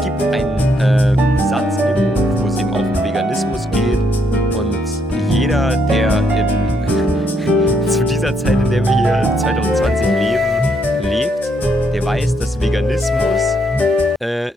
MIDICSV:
0, 0, Header, 1, 6, 480
1, 0, Start_track
1, 0, Tempo, 393959
1, 705, Time_signature, 4, 2, 24, 8
1, 17250, End_track
2, 0, Start_track
2, 0, Title_t, "Flute"
2, 0, Program_c, 0, 73
2, 11783, Note_on_c, 0, 72, 102
2, 12018, Note_on_c, 0, 76, 113
2, 12036, Note_off_c, 0, 72, 0
2, 13204, Note_on_c, 0, 74, 91
2, 13222, Note_off_c, 0, 76, 0
2, 13428, Note_off_c, 0, 74, 0
2, 13435, Note_on_c, 0, 74, 85
2, 13921, Note_on_c, 0, 72, 75
2, 13939, Note_off_c, 0, 74, 0
2, 14634, Note_off_c, 0, 72, 0
2, 15609, Note_on_c, 0, 72, 85
2, 15822, Note_off_c, 0, 72, 0
2, 15860, Note_on_c, 0, 76, 109
2, 16818, Note_on_c, 0, 74, 94
2, 16836, Note_off_c, 0, 76, 0
2, 17250, Note_off_c, 0, 74, 0
2, 17250, End_track
3, 0, Start_track
3, 0, Title_t, "Grand piano"
3, 0, Program_c, 1, 0
3, 0, Control_c, 1, 64, 127
3, 0, Note_on_c, 1, 53, 44
3, 0, Note_on_c, 1, 59, 49
3, 0, Note_on_c, 1, 75, 63
3, 0, Note_on_c, 1, 77, 66
3, 0, Note_on_c, 1, 79, 75
3, 221, Note_off_c, 1, 75, 0
3, 253, Note_on_c, 1, 74, 60
3, 472, Note_off_c, 1, 74, 0
3, 651, Note_off_c, 1, 53, 0
3, 658, Note_off_c, 1, 59, 0
3, 720, Control_c, 1, 64, 0
3, 726, Note_off_c, 1, 79, 0
3, 729, Note_off_c, 1, 77, 0
3, 948, Control_c, 1, 64, 127
3, 1417, Note_on_c, 1, 51, 42
3, 1432, Note_on_c, 1, 58, 39
3, 1435, Note_on_c, 1, 62, 45
3, 1440, Note_on_c, 1, 81, 81
3, 1665, Note_off_c, 1, 81, 0
3, 1694, Note_on_c, 1, 79, 63
3, 1740, Note_off_c, 1, 51, 0
3, 1748, Note_off_c, 1, 58, 0
3, 1749, Note_off_c, 1, 62, 0
3, 1913, Note_off_c, 1, 79, 0
3, 1914, Note_on_c, 1, 75, 64
3, 2142, Note_off_c, 1, 75, 0
3, 2182, Note_on_c, 1, 74, 64
3, 2314, Note_off_c, 1, 74, 0
3, 2621, Note_on_c, 1, 55, 45
3, 2627, Note_on_c, 1, 59, 40
3, 2628, Note_on_c, 1, 61, 40
3, 2637, Note_on_c, 1, 66, 51
3, 2642, Control_c, 1, 64, 0
3, 2873, Control_c, 1, 64, 127
3, 3131, Note_on_c, 1, 78, 62
3, 3351, Note_off_c, 1, 78, 0
3, 3355, Note_on_c, 1, 75, 68
3, 3582, Note_off_c, 1, 75, 0
3, 3610, Note_on_c, 1, 76, 59
3, 3830, Note_off_c, 1, 76, 0
3, 3839, Note_on_c, 1, 78, 80
3, 4064, Note_off_c, 1, 78, 0
3, 4493, Note_off_c, 1, 55, 0
3, 4496, Note_off_c, 1, 59, 0
3, 4497, Note_off_c, 1, 61, 0
3, 4501, Note_off_c, 1, 66, 0
3, 4527, Note_on_c, 1, 58, 42
3, 4537, Note_on_c, 1, 60, 39
3, 4545, Note_on_c, 1, 65, 46
3, 4558, Control_c, 1, 64, 0
3, 4756, Control_c, 1, 64, 127
3, 5229, Note_off_c, 1, 58, 0
3, 5235, Note_off_c, 1, 60, 0
3, 5238, Note_off_c, 1, 65, 0
3, 5247, Note_on_c, 1, 58, 37
3, 5253, Note_on_c, 1, 60, 32
3, 5257, Note_on_c, 1, 65, 43
3, 5470, Note_off_c, 1, 58, 0
3, 5474, Note_off_c, 1, 60, 0
3, 5476, Note_off_c, 1, 65, 0
3, 6445, Note_on_c, 1, 53, 44
3, 6454, Note_on_c, 1, 59, 41
3, 6458, Note_on_c, 1, 63, 48
3, 6482, Control_c, 1, 64, 0
3, 6664, Control_c, 1, 64, 127
3, 6773, Note_off_c, 1, 53, 0
3, 6777, Note_off_c, 1, 59, 0
3, 6780, Note_off_c, 1, 63, 0
3, 6968, Note_on_c, 1, 77, 61
3, 7174, Note_on_c, 1, 53, 35
3, 7180, Note_on_c, 1, 59, 34
3, 7182, Note_on_c, 1, 63, 41
3, 7188, Note_on_c, 1, 73, 64
3, 7189, Note_off_c, 1, 77, 0
3, 7394, Note_off_c, 1, 53, 0
3, 7397, Note_off_c, 1, 59, 0
3, 7398, Note_off_c, 1, 63, 0
3, 7418, Note_off_c, 1, 73, 0
3, 7448, Note_on_c, 1, 75, 60
3, 7669, Note_off_c, 1, 75, 0
3, 7673, Note_on_c, 1, 77, 76
3, 7901, Note_off_c, 1, 77, 0
3, 8372, Note_on_c, 1, 53, 46
3, 8375, Note_on_c, 1, 55, 41
3, 8382, Note_on_c, 1, 57, 44
3, 8386, Note_on_c, 1, 62, 52
3, 8399, Control_c, 1, 64, 0
3, 8626, Control_c, 1, 64, 127
3, 9079, Note_off_c, 1, 53, 0
3, 9080, Note_off_c, 1, 55, 0
3, 9089, Note_off_c, 1, 57, 0
3, 9089, Note_off_c, 1, 62, 0
3, 9097, Note_on_c, 1, 53, 37
3, 9098, Note_on_c, 1, 55, 36
3, 9107, Note_on_c, 1, 57, 33
3, 9107, Note_on_c, 1, 62, 42
3, 9316, Note_off_c, 1, 53, 0
3, 9317, Note_off_c, 1, 55, 0
3, 9321, Note_off_c, 1, 57, 0
3, 9321, Note_off_c, 1, 62, 0
3, 10296, Note_on_c, 1, 48, 46
3, 10304, Note_on_c, 1, 55, 42
3, 10318, Control_c, 1, 64, 0
3, 10564, Control_c, 1, 64, 127
3, 10619, Note_off_c, 1, 48, 0
3, 10623, Note_off_c, 1, 55, 0
3, 10807, Note_on_c, 1, 79, 81
3, 11025, Note_on_c, 1, 76, 69
3, 11028, Note_off_c, 1, 79, 0
3, 11239, Note_on_c, 1, 52, 45
3, 11243, Note_on_c, 1, 54, 39
3, 11253, Note_on_c, 1, 60, 49
3, 11257, Note_off_c, 1, 76, 0
3, 11275, Note_on_c, 1, 78, 67
3, 11277, Control_c, 1, 64, 0
3, 11493, Note_on_c, 1, 81, 85
3, 11502, Note_off_c, 1, 78, 0
3, 11522, Control_c, 1, 64, 127
3, 11570, Note_off_c, 1, 52, 0
3, 11572, Note_off_c, 1, 54, 0
3, 11578, Note_off_c, 1, 60, 0
3, 11640, Note_off_c, 1, 81, 0
3, 12181, Note_on_c, 1, 66, 46
3, 12210, Note_on_c, 1, 69, 42
3, 12235, Note_on_c, 1, 71, 42
3, 12241, Control_c, 1, 64, 0
3, 12257, Note_on_c, 1, 74, 49
3, 12432, Control_c, 1, 64, 127
3, 14086, Note_off_c, 1, 66, 0
3, 14100, Note_off_c, 1, 69, 0
3, 14113, Note_off_c, 1, 71, 0
3, 14113, Note_on_c, 1, 68, 49
3, 14125, Note_off_c, 1, 74, 0
3, 14161, Control_c, 1, 64, 0
3, 14162, Note_on_c, 1, 72, 45
3, 14187, Note_on_c, 1, 74, 53
3, 14366, Control_c, 1, 64, 127
3, 16013, Note_off_c, 1, 68, 0
3, 16038, Note_off_c, 1, 72, 0
3, 16042, Note_on_c, 1, 67, 50
3, 16051, Note_off_c, 1, 74, 0
3, 16085, Control_c, 1, 64, 0
3, 16092, Note_on_c, 1, 72, 44
3, 16113, Note_on_c, 1, 74, 52
3, 16299, Control_c, 1, 64, 127
3, 17250, Note_off_c, 1, 67, 0
3, 17250, Note_off_c, 1, 72, 0
3, 17250, Note_off_c, 1, 74, 0
3, 17250, End_track
4, 0, Start_track
4, 0, Title_t, "Nylon-string guitar"
4, 0, Program_c, 2, 24
4, 0, Note_on_c, 2, 50, 58
4, 0, Note_on_c, 2, 59, 63
4, 0, Note_on_c, 2, 65, 65
4, 0, Note_on_c, 2, 68, 75
4, 183, Note_off_c, 2, 59, 0
4, 183, Note_off_c, 2, 65, 0
4, 188, Note_off_c, 2, 68, 0
4, 224, Note_on_c, 2, 59, 56
4, 233, Note_on_c, 2, 65, 53
4, 237, Note_on_c, 2, 68, 57
4, 535, Note_off_c, 2, 59, 0
4, 537, Note_off_c, 2, 65, 0
4, 540, Note_off_c, 2, 68, 0
4, 678, Note_off_c, 2, 50, 0
4, 709, Note_on_c, 2, 48, 55
4, 712, Note_on_c, 2, 51, 57
4, 714, Note_on_c, 2, 58, 59
4, 723, Note_on_c, 2, 62, 60
4, 1389, Note_off_c, 2, 51, 0
4, 1392, Note_off_c, 2, 58, 0
4, 1393, Note_off_c, 2, 62, 0
4, 1428, Note_on_c, 2, 51, 63
4, 1433, Note_on_c, 2, 62, 67
4, 1435, Note_on_c, 2, 58, 61
4, 1643, Note_off_c, 2, 48, 0
4, 1657, Note_on_c, 2, 43, 57
4, 1868, Note_off_c, 2, 51, 0
4, 1869, Note_off_c, 2, 58, 0
4, 1870, Note_off_c, 2, 62, 0
4, 1904, Note_on_c, 2, 51, 62
4, 1910, Note_on_c, 2, 58, 61
4, 1918, Note_on_c, 2, 62, 79
4, 2346, Note_off_c, 2, 51, 0
4, 2349, Note_off_c, 2, 58, 0
4, 2351, Note_off_c, 2, 62, 0
4, 2383, Note_on_c, 2, 55, 64
4, 2390, Note_on_c, 2, 61, 61
4, 2398, Note_on_c, 2, 66, 68
4, 2596, Note_off_c, 2, 43, 0
4, 2632, Note_on_c, 2, 45, 54
4, 3305, Note_off_c, 2, 55, 0
4, 3308, Note_off_c, 2, 61, 0
4, 3312, Note_off_c, 2, 66, 0
4, 3338, Note_on_c, 2, 55, 68
4, 3343, Note_on_c, 2, 61, 59
4, 3346, Note_on_c, 2, 66, 67
4, 3564, Note_off_c, 2, 45, 0
4, 3581, Note_on_c, 2, 52, 56
4, 4022, Note_off_c, 2, 55, 0
4, 4025, Note_off_c, 2, 61, 0
4, 4026, Note_off_c, 2, 66, 0
4, 4061, Note_on_c, 2, 55, 56
4, 4068, Note_on_c, 2, 61, 56
4, 4074, Note_on_c, 2, 66, 59
4, 4505, Note_off_c, 2, 55, 0
4, 4506, Note_off_c, 2, 61, 0
4, 4510, Note_off_c, 2, 66, 0
4, 4518, Note_off_c, 2, 52, 0
4, 4546, Note_on_c, 2, 56, 56
4, 4548, Note_on_c, 2, 60, 57
4, 4550, Note_on_c, 2, 65, 60
4, 4559, Note_on_c, 2, 70, 57
4, 5225, Note_off_c, 2, 60, 0
4, 5228, Note_off_c, 2, 65, 0
4, 5233, Note_off_c, 2, 70, 0
4, 5272, Note_on_c, 2, 60, 65
4, 5279, Note_on_c, 2, 65, 58
4, 5283, Note_on_c, 2, 70, 68
4, 5481, Note_off_c, 2, 56, 0
4, 5512, Note_on_c, 2, 51, 59
4, 5709, Note_off_c, 2, 60, 0
4, 5711, Note_off_c, 2, 65, 0
4, 5715, Note_off_c, 2, 70, 0
4, 5751, Note_on_c, 2, 60, 60
4, 5758, Note_on_c, 2, 65, 65
4, 5762, Note_on_c, 2, 70, 69
4, 6190, Note_off_c, 2, 60, 0
4, 6191, Note_off_c, 2, 65, 0
4, 6191, Note_off_c, 2, 70, 0
4, 6230, Note_on_c, 2, 59, 62
4, 6235, Note_on_c, 2, 63, 67
4, 6239, Note_on_c, 2, 65, 73
4, 6444, Note_off_c, 2, 51, 0
4, 6470, Note_on_c, 2, 49, 59
4, 7148, Note_off_c, 2, 59, 0
4, 7149, Note_off_c, 2, 63, 0
4, 7153, Note_off_c, 2, 65, 0
4, 7174, Note_on_c, 2, 59, 68
4, 7182, Note_on_c, 2, 63, 65
4, 7186, Note_on_c, 2, 65, 66
4, 7403, Note_off_c, 2, 49, 0
4, 7416, Note_on_c, 2, 56, 56
4, 7861, Note_off_c, 2, 59, 0
4, 7863, Note_off_c, 2, 63, 0
4, 7866, Note_off_c, 2, 65, 0
4, 7895, Note_on_c, 2, 59, 61
4, 7904, Note_on_c, 2, 63, 57
4, 7911, Note_on_c, 2, 65, 65
4, 8208, Note_off_c, 2, 59, 0
4, 8213, Note_off_c, 2, 63, 0
4, 8214, Note_off_c, 2, 65, 0
4, 8356, Note_off_c, 2, 56, 0
4, 8370, Note_on_c, 2, 51, 57
4, 8376, Note_on_c, 2, 57, 59
4, 8383, Note_on_c, 2, 62, 52
4, 8386, Note_on_c, 2, 67, 65
4, 9060, Note_off_c, 2, 57, 0
4, 9062, Note_off_c, 2, 62, 0
4, 9066, Note_off_c, 2, 67, 0
4, 9095, Note_on_c, 2, 57, 65
4, 9098, Note_on_c, 2, 62, 69
4, 9104, Note_on_c, 2, 67, 72
4, 9314, Note_off_c, 2, 51, 0
4, 9337, Note_on_c, 2, 46, 61
4, 9541, Note_off_c, 2, 57, 0
4, 9541, Note_off_c, 2, 62, 0
4, 9545, Note_off_c, 2, 67, 0
4, 9581, Note_on_c, 2, 57, 68
4, 9587, Note_on_c, 2, 62, 70
4, 9590, Note_on_c, 2, 67, 71
4, 10265, Note_off_c, 2, 57, 0
4, 10266, Note_off_c, 2, 62, 0
4, 10268, Note_off_c, 2, 67, 0
4, 10276, Note_off_c, 2, 46, 0
4, 10287, Note_on_c, 2, 45, 61
4, 10290, Note_on_c, 2, 55, 58
4, 10295, Note_on_c, 2, 60, 57
4, 10300, Note_on_c, 2, 64, 67
4, 10978, Note_off_c, 2, 55, 0
4, 10980, Note_off_c, 2, 64, 0
4, 10981, Note_off_c, 2, 60, 0
4, 11014, Note_on_c, 2, 57, 61
4, 11018, Note_on_c, 2, 60, 74
4, 11025, Note_on_c, 2, 66, 76
4, 11233, Note_off_c, 2, 45, 0
4, 11254, Note_on_c, 2, 50, 57
4, 11701, Note_off_c, 2, 57, 0
4, 11703, Note_off_c, 2, 60, 0
4, 11705, Note_off_c, 2, 66, 0
4, 11742, Note_on_c, 2, 57, 61
4, 11748, Note_on_c, 2, 60, 55
4, 11749, Note_on_c, 2, 66, 66
4, 12185, Note_off_c, 2, 57, 0
4, 12187, Note_off_c, 2, 60, 0
4, 12189, Note_off_c, 2, 66, 0
4, 12195, Note_off_c, 2, 50, 0
4, 12212, Note_on_c, 2, 55, 51
4, 12220, Note_on_c, 2, 62, 50
4, 12222, Note_on_c, 2, 71, 54
4, 12224, Note_on_c, 2, 66, 50
4, 12698, Note_off_c, 2, 66, 0
4, 12699, Note_off_c, 2, 62, 0
4, 12701, Note_off_c, 2, 71, 0
4, 12944, Note_on_c, 2, 62, 56
4, 12951, Note_on_c, 2, 66, 54
4, 12956, Note_on_c, 2, 71, 60
4, 13156, Note_off_c, 2, 55, 0
4, 13191, Note_on_c, 2, 50, 51
4, 13387, Note_off_c, 2, 62, 0
4, 13389, Note_off_c, 2, 66, 0
4, 13393, Note_off_c, 2, 71, 0
4, 13431, Note_on_c, 2, 62, 65
4, 13437, Note_on_c, 2, 66, 61
4, 13445, Note_on_c, 2, 71, 67
4, 14111, Note_off_c, 2, 62, 0
4, 14113, Note_off_c, 2, 66, 0
4, 14117, Note_off_c, 2, 71, 0
4, 14125, Note_off_c, 2, 50, 0
4, 14161, Note_on_c, 2, 52, 53
4, 14162, Note_on_c, 2, 62, 54
4, 14165, Note_on_c, 2, 68, 50
4, 14171, Note_on_c, 2, 72, 57
4, 14463, Note_off_c, 2, 62, 0
4, 14463, Note_off_c, 2, 68, 0
4, 14468, Note_off_c, 2, 72, 0
4, 14639, Note_on_c, 2, 62, 54
4, 14641, Note_on_c, 2, 68, 50
4, 14647, Note_on_c, 2, 72, 60
4, 15091, Note_off_c, 2, 52, 0
4, 15111, Note_off_c, 2, 62, 0
4, 15111, Note_off_c, 2, 68, 0
4, 15113, Note_off_c, 2, 72, 0
4, 15119, Note_on_c, 2, 47, 55
4, 15362, Note_on_c, 2, 62, 67
4, 15368, Note_on_c, 2, 68, 58
4, 15373, Note_on_c, 2, 72, 71
4, 16037, Note_off_c, 2, 62, 0
4, 16040, Note_off_c, 2, 68, 0
4, 16043, Note_off_c, 2, 72, 0
4, 16050, Note_off_c, 2, 47, 0
4, 16079, Note_on_c, 2, 57, 54
4, 16082, Note_on_c, 2, 62, 54
4, 16086, Note_on_c, 2, 67, 52
4, 16094, Note_on_c, 2, 72, 60
4, 16756, Note_off_c, 2, 62, 0
4, 16759, Note_off_c, 2, 67, 0
4, 16763, Note_off_c, 2, 72, 0
4, 16797, Note_on_c, 2, 62, 62
4, 16803, Note_on_c, 2, 67, 62
4, 16808, Note_on_c, 2, 72, 62
4, 17011, Note_off_c, 2, 57, 0
4, 17031, Note_on_c, 2, 52, 53
4, 17235, Note_off_c, 2, 62, 0
4, 17238, Note_off_c, 2, 67, 0
4, 17240, Note_off_c, 2, 72, 0
4, 17250, Note_off_c, 2, 52, 0
4, 17250, End_track
5, 0, Start_track
5, 0, Title_t, "Upright bass"
5, 0, Program_c, 3, 32
5, 0, Note_on_c, 3, 38, 93
5, 415, Note_off_c, 3, 38, 0
5, 463, Note_on_c, 3, 31, 92
5, 687, Note_off_c, 3, 31, 0
5, 695, Note_on_c, 3, 36, 98
5, 923, Note_off_c, 3, 36, 0
5, 938, Note_on_c, 3, 36, 93
5, 1613, Note_off_c, 3, 36, 0
5, 1656, Note_on_c, 3, 43, 89
5, 2331, Note_off_c, 3, 43, 0
5, 2380, Note_on_c, 3, 34, 88
5, 2605, Note_off_c, 3, 34, 0
5, 2622, Note_on_c, 3, 33, 92
5, 2846, Note_off_c, 3, 33, 0
5, 2870, Note_on_c, 3, 33, 92
5, 3538, Note_off_c, 3, 33, 0
5, 3582, Note_on_c, 3, 40, 89
5, 4254, Note_off_c, 3, 40, 0
5, 4296, Note_on_c, 3, 33, 86
5, 4523, Note_off_c, 3, 33, 0
5, 4539, Note_on_c, 3, 32, 96
5, 4764, Note_off_c, 3, 32, 0
5, 4772, Note_on_c, 3, 32, 93
5, 5449, Note_off_c, 3, 32, 0
5, 5494, Note_on_c, 3, 39, 92
5, 6170, Note_off_c, 3, 39, 0
5, 6207, Note_on_c, 3, 44, 94
5, 6438, Note_off_c, 3, 44, 0
5, 6452, Note_on_c, 3, 37, 98
5, 6680, Note_off_c, 3, 37, 0
5, 6695, Note_on_c, 3, 37, 95
5, 7370, Note_off_c, 3, 37, 0
5, 7415, Note_on_c, 3, 32, 95
5, 8090, Note_off_c, 3, 32, 0
5, 8135, Note_on_c, 3, 34, 96
5, 8362, Note_off_c, 3, 34, 0
5, 8376, Note_on_c, 3, 39, 94
5, 8603, Note_off_c, 3, 39, 0
5, 8616, Note_on_c, 3, 39, 100
5, 9291, Note_off_c, 3, 39, 0
5, 9337, Note_on_c, 3, 34, 90
5, 10011, Note_off_c, 3, 34, 0
5, 10063, Note_on_c, 3, 34, 90
5, 10287, Note_off_c, 3, 34, 0
5, 10300, Note_on_c, 3, 33, 97
5, 10525, Note_off_c, 3, 33, 0
5, 10542, Note_on_c, 3, 33, 101
5, 11214, Note_off_c, 3, 33, 0
5, 11261, Note_on_c, 3, 38, 93
5, 11934, Note_off_c, 3, 38, 0
5, 11984, Note_on_c, 3, 38, 91
5, 12207, Note_off_c, 3, 38, 0
5, 12222, Note_on_c, 3, 31, 88
5, 12949, Note_off_c, 3, 31, 0
5, 12949, Note_on_c, 3, 38, 79
5, 13059, Note_off_c, 3, 38, 0
5, 13193, Note_on_c, 3, 38, 84
5, 13413, Note_off_c, 3, 38, 0
5, 13431, Note_on_c, 3, 38, 78
5, 14100, Note_off_c, 3, 38, 0
5, 14160, Note_on_c, 3, 28, 87
5, 14870, Note_off_c, 3, 28, 0
5, 14870, Note_on_c, 3, 35, 77
5, 14980, Note_off_c, 3, 35, 0
5, 15118, Note_on_c, 3, 35, 82
5, 15337, Note_off_c, 3, 35, 0
5, 15352, Note_on_c, 3, 35, 77
5, 16022, Note_off_c, 3, 35, 0
5, 16073, Note_on_c, 3, 33, 88
5, 16795, Note_off_c, 3, 33, 0
5, 16795, Note_on_c, 3, 40, 79
5, 16904, Note_off_c, 3, 40, 0
5, 17039, Note_on_c, 3, 40, 81
5, 17250, Note_off_c, 3, 40, 0
5, 17250, End_track
6, 0, Start_track
6, 0, Title_t, "Drums"
6, 0, Note_on_c, 9, 82, 28
6, 117, Note_off_c, 9, 82, 0
6, 233, Note_on_c, 9, 82, 64
6, 355, Note_off_c, 9, 82, 0
6, 471, Note_on_c, 9, 82, 25
6, 593, Note_off_c, 9, 82, 0
6, 717, Note_on_c, 9, 82, 65
6, 839, Note_off_c, 9, 82, 0
6, 964, Note_on_c, 9, 82, 27
6, 1086, Note_off_c, 9, 82, 0
6, 1199, Note_on_c, 9, 82, 66
6, 1321, Note_off_c, 9, 82, 0
6, 1439, Note_on_c, 9, 82, 27
6, 1561, Note_off_c, 9, 82, 0
6, 1685, Note_on_c, 9, 82, 69
6, 1806, Note_off_c, 9, 82, 0
6, 1924, Note_on_c, 9, 82, 28
6, 2046, Note_off_c, 9, 82, 0
6, 2164, Note_on_c, 9, 82, 61
6, 2285, Note_off_c, 9, 82, 0
6, 2398, Note_on_c, 9, 82, 26
6, 2520, Note_off_c, 9, 82, 0
6, 2630, Note_on_c, 9, 82, 66
6, 2752, Note_off_c, 9, 82, 0
6, 2879, Note_on_c, 9, 82, 29
6, 3001, Note_off_c, 9, 82, 0
6, 3115, Note_on_c, 9, 82, 68
6, 3237, Note_off_c, 9, 82, 0
6, 3353, Note_on_c, 9, 82, 26
6, 3475, Note_off_c, 9, 82, 0
6, 3592, Note_on_c, 9, 82, 69
6, 3714, Note_off_c, 9, 82, 0
6, 3829, Note_on_c, 9, 82, 28
6, 3951, Note_off_c, 9, 82, 0
6, 4067, Note_on_c, 9, 82, 61
6, 4189, Note_off_c, 9, 82, 0
6, 4309, Note_on_c, 9, 82, 26
6, 4431, Note_off_c, 9, 82, 0
6, 4549, Note_on_c, 9, 82, 62
6, 4671, Note_off_c, 9, 82, 0
6, 4787, Note_on_c, 9, 82, 28
6, 4909, Note_off_c, 9, 82, 0
6, 5030, Note_on_c, 9, 82, 68
6, 5152, Note_off_c, 9, 82, 0
6, 5263, Note_on_c, 9, 82, 27
6, 5385, Note_off_c, 9, 82, 0
6, 5501, Note_on_c, 9, 82, 68
6, 5623, Note_off_c, 9, 82, 0
6, 5746, Note_on_c, 9, 82, 28
6, 5868, Note_off_c, 9, 82, 0
6, 5991, Note_on_c, 9, 82, 62
6, 6113, Note_off_c, 9, 82, 0
6, 6227, Note_on_c, 9, 82, 28
6, 6348, Note_off_c, 9, 82, 0
6, 6467, Note_on_c, 9, 82, 61
6, 6589, Note_off_c, 9, 82, 0
6, 6703, Note_on_c, 9, 82, 29
6, 6825, Note_off_c, 9, 82, 0
6, 6949, Note_on_c, 9, 82, 67
6, 7071, Note_off_c, 9, 82, 0
6, 7186, Note_on_c, 9, 82, 28
6, 7308, Note_off_c, 9, 82, 0
6, 7434, Note_on_c, 9, 82, 69
6, 7556, Note_off_c, 9, 82, 0
6, 7666, Note_on_c, 9, 82, 27
6, 7788, Note_off_c, 9, 82, 0
6, 7900, Note_on_c, 9, 82, 64
6, 8022, Note_off_c, 9, 82, 0
6, 8151, Note_on_c, 9, 82, 27
6, 8273, Note_off_c, 9, 82, 0
6, 8389, Note_on_c, 9, 82, 65
6, 8511, Note_off_c, 9, 82, 0
6, 8627, Note_on_c, 9, 82, 29
6, 8749, Note_off_c, 9, 82, 0
6, 8864, Note_on_c, 9, 82, 72
6, 8986, Note_off_c, 9, 82, 0
6, 9102, Note_on_c, 9, 82, 27
6, 9224, Note_off_c, 9, 82, 0
6, 9351, Note_on_c, 9, 82, 67
6, 9473, Note_off_c, 9, 82, 0
6, 9582, Note_on_c, 9, 82, 31
6, 9704, Note_off_c, 9, 82, 0
6, 9829, Note_on_c, 9, 82, 65
6, 9951, Note_off_c, 9, 82, 0
6, 10071, Note_on_c, 9, 82, 28
6, 10193, Note_off_c, 9, 82, 0
6, 10303, Note_on_c, 9, 82, 65
6, 10425, Note_off_c, 9, 82, 0
6, 10543, Note_on_c, 9, 82, 29
6, 10665, Note_off_c, 9, 82, 0
6, 10779, Note_on_c, 9, 82, 70
6, 10900, Note_off_c, 9, 82, 0
6, 11016, Note_on_c, 9, 82, 27
6, 11137, Note_off_c, 9, 82, 0
6, 11252, Note_on_c, 9, 82, 69
6, 11373, Note_off_c, 9, 82, 0
6, 11497, Note_on_c, 9, 82, 29
6, 11619, Note_off_c, 9, 82, 0
6, 11732, Note_on_c, 9, 82, 61
6, 11854, Note_off_c, 9, 82, 0
6, 11972, Note_on_c, 9, 82, 27
6, 12094, Note_off_c, 9, 82, 0
6, 12217, Note_on_c, 9, 82, 60
6, 12339, Note_off_c, 9, 82, 0
6, 12460, Note_on_c, 9, 82, 26
6, 12582, Note_off_c, 9, 82, 0
6, 12954, Note_on_c, 9, 82, 60
6, 13076, Note_off_c, 9, 82, 0
6, 13199, Note_on_c, 9, 82, 65
6, 13321, Note_off_c, 9, 82, 0
6, 13433, Note_on_c, 9, 82, 27
6, 13555, Note_off_c, 9, 82, 0
6, 13670, Note_on_c, 9, 82, 51
6, 13792, Note_off_c, 9, 82, 0
6, 13913, Note_on_c, 9, 82, 62
6, 14035, Note_off_c, 9, 82, 0
6, 14148, Note_on_c, 9, 82, 62
6, 14269, Note_off_c, 9, 82, 0
6, 14399, Note_on_c, 9, 82, 27
6, 14521, Note_off_c, 9, 82, 0
6, 14634, Note_on_c, 9, 82, 53
6, 14756, Note_off_c, 9, 82, 0
6, 14876, Note_on_c, 9, 82, 61
6, 14997, Note_off_c, 9, 82, 0
6, 15119, Note_on_c, 9, 82, 68
6, 15240, Note_off_c, 9, 82, 0
6, 15362, Note_on_c, 9, 82, 26
6, 15483, Note_off_c, 9, 82, 0
6, 15840, Note_on_c, 9, 82, 59
6, 15962, Note_off_c, 9, 82, 0
6, 16080, Note_on_c, 9, 82, 58
6, 16202, Note_off_c, 9, 82, 0
6, 16323, Note_on_c, 9, 82, 26
6, 16445, Note_off_c, 9, 82, 0
6, 16792, Note_on_c, 9, 82, 60
6, 16914, Note_off_c, 9, 82, 0
6, 17042, Note_on_c, 9, 82, 64
6, 17164, Note_off_c, 9, 82, 0
6, 17250, End_track
0, 0, End_of_file